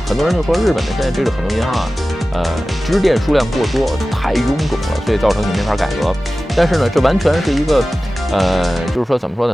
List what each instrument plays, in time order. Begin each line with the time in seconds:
Already playing: analog synth pad C3 F3 G3 F4 G4, grand piano D5 F5, violin section F5
0.07 analog synth bass F1, synth pluck G4, open hi-hat, high conga, maracas
0.19 analog polysynth F3 C4 F4 G4 D#5, synth pluck F4, closed hi-hat, maracas
0.30 synth pluck F3, kick, closed hi-hat, maracas
0.43 synth pluck G3, closed hi-hat, low conga
0.54 analog synth bass C2, analog polysynth F3 C4 F4 G4 F5, synth pluck G3, finger snap, open hi-hat, maracas
0.67 synth pluck F4, closed hi-hat, high conga, maracas
0.78 synth pluck G4, kick, snare, closed hi-hat, maracas
0.91 analog polysynth F3 C4 F4 G4 G5, synth pluck F4, closed hi-hat, low conga, maracas
1.02 analog synth bass F1, synth pluck F3, open hi-hat, maracas
1.14 synth pluck G3, closed hi-hat, maracas
1.26 analog polysynth D#3 A#3 D#4 G4 C5, synth pluck A#3, analog synth pad A#3 D#4, grand piano D#4 C5, violin section C5, kick, closed hi-hat, maracas
1.38 synth pluck D#4, high conga
1.50 analog synth bass D#2, synth pluck G4, finger snap, open hi-hat, maracas
1.61 analog polysynth D#3 A#3 D#4 G4 C5, synth pluck D#4, closed hi-hat, maracas
1.73 synth pluck G3, kick, snare, closed hi-hat, maracas
1.86 synth pluck A#3, maracas
1.97 analog synth bass D#2, synth pluck A#3, grand piano G4 A#4, violin section A#4, open hi-hat, high conga, maracas
2.10 analog polysynth D#3 A#3 D#4 G4 A#4, synth pluck D#4, closed hi-hat, maracas
2.21 synth pluck G4, kick, closed hi-hat, maracas
2.33 synth pluck D#4, closed hi-hat
2.44 analog synth bass D#2, analog polysynth D#3 A#3 D#4 G4 C5, synth pluck G3, finger snap, open hi-hat, maracas
2.57 synth pluck A#3, closed hi-hat, high conga, maracas
2.69 synth pluck A#3, grand piano G4 A#4, violin section A#4, kick, snare, closed hi-hat, maracas
2.81 analog polysynth D#3 A#3 D#4 G4 D#5, synth pluck D#4, closed hi-hat, maracas
2.92 analog synth bass D#1, synth pluck G4, open hi-hat, maracas
3.05 synth pluck D#4, closed hi-hat, maracas
3.16 analog polysynth D3 A3 D4 G4 C5, synth pluck G3, analog synth pad G3 D4, kick, closed hi-hat, maracas
3.29 synth pluck A3, closed hi-hat, high conga
3.40 analog synth bass D1, synth pluck A3, finger snap, open hi-hat, low conga, maracas
3.52 analog polysynth D3 A3 D4 G4 C5, synth pluck D4, snare, closed hi-hat, maracas
3.64 synth pluck G4, kick, snare, closed hi-hat, maracas
3.76 synth pluck D4, finger snap, maracas
3.87 analog synth bass D2, synth pluck G3, open hi-hat, high conga, maracas
4.00 analog polysynth D3 A3 D4 G4 A4, synth pluck A3, closed hi-hat, maracas
4.12 synth pluck A3, kick, closed hi-hat, maracas
4.24 synth pluck D4, closed hi-hat, low conga
4.35 analog synth bass A1, analog polysynth D3 A3 D4 G4 F5, synth pluck G4, finger snap, open hi-hat, maracas
4.48 synth pluck D4, closed hi-hat, high conga, maracas
4.59 synth pluck G3, kick, snare, closed hi-hat, maracas
4.71 analog polysynth D3 A3 D4 G4 D5, synth pluck A3, closed hi-hat, low conga, maracas
4.82 analog synth bass D2, synth pluck A3, analog polysynth A3 D4 G4 A4, open hi-hat, maracas
4.95 synth pluck D4, closed hi-hat, maracas
5.07 analog synth pad D3 A#3 F4 G4, synth pluck F3, analog polysynth G3 D4 G4 A#4 F5, grand piano A#4 D5, violin section D5, kick, closed hi-hat, maracas
5.19 synth pluck G3, high conga
5.30 analog synth bass G1, synth pluck G3, finger snap, open hi-hat, maracas
5.43 analog polysynth G3 D4 G4 A#4 F5, synth pluck D4, closed hi-hat, maracas
5.54 synth pluck F4, kick, snare, closed hi-hat, maracas
5.67 synth pluck D4, maracas
5.78 analog synth bass G1, synth pluck F3, grand piano A#4 D5, violin section D5, open hi-hat, high conga, maracas
5.90 synth pluck G3, analog polysynth G3 D4 G4 A#4 D5, closed hi-hat, maracas
6.02 synth pluck G3, kick, closed hi-hat, maracas
6.14 synth pluck D4, closed hi-hat
6.26 analog synth bass G1, analog polysynth G3 D4 G4 A#4 F5, synth pluck F4, finger snap, open hi-hat, maracas
6.38 synth pluck D4, closed hi-hat, high conga, maracas
6.50 synth pluck F3, grand piano D5 F5, violin section F5, kick, snare, closed hi-hat, maracas
6.62 synth pluck G3, analog polysynth G3 D4 G4 A#4 G5, closed hi-hat, maracas
6.73 analog synth bass G2, synth pluck G3, open hi-hat, maracas
6.86 synth pluck D4, closed hi-hat, maracas
6.97 analog synth pad C3 F3, analog polysynth F3 C4 F4 G4 F5, synth pluck G4, kick, closed hi-hat, maracas
7.10 synth pluck F4, closed hi-hat, high conga
7.20 analog synth bass F2, synth pluck F3, finger snap, open hi-hat, low conga, maracas
7.33 analog polysynth F3 C4 F4 G4 F5, synth pluck G3, snare, closed hi-hat, maracas
7.45 synth pluck G3, kick, snare, closed hi-hat, maracas
7.57 synth pluck F4, finger snap, maracas
7.68 analog synth bass F1, synth pluck G4, open hi-hat, high conga, maracas
7.81 analog polysynth F3 C4 F4 G4 D#5, synth pluck F4, closed hi-hat, maracas
7.93 synth pluck F3, kick, closed hi-hat, maracas
8.05 synth pluck G3, closed hi-hat, low conga
8.16 analog synth bass C2, analog polysynth F3 C4 F4 G4 F5, synth pluck G3, finger snap, open hi-hat, maracas
8.29 synth pluck F4, closed hi-hat, high conga, maracas
8.39 synth pluck G4, kick, snare, closed hi-hat, maracas
8.52 analog polysynth F3 C4 F4 G4 G5, synth pluck F4, closed hi-hat, low conga, maracas
8.64 analog synth bass F1, synth pluck F3, open hi-hat, maracas
8.76 synth pluck G3, closed hi-hat, maracas
8.88 analog synth pad C3 A#3 D#4, analog polysynth D#3 A#3 D#4 G4 C5, synth pluck A#3, grand piano D#4 C5, violin section C5, kick, closed hi-hat, maracas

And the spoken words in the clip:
很多人就说日本的现在这个很多银行啊，呃，支店数量过多，太臃肿了，所以造成你没法改革。但是呢，这完全是一个，呃，就是说怎么说呢？